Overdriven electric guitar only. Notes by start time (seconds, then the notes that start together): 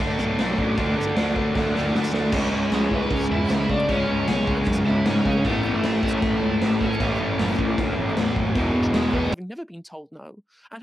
2.72 G#3 G#4
2.92 B3 B4
3.11 C#4 C#5
3.31 E4 E5
3.50 E4 E5
3.69 D4 D5
3.90 C#4 C#5
4.29 C#4 C#5
4.86 E4 E5
5.06 C#4 C#5
5.25 C#4 C#5
5.44 B3 B4
5.74 A3 A4
6.03 A3 A4
6.81 C#4 C#5
8.94 G#3 G#4
9.14 B3 B4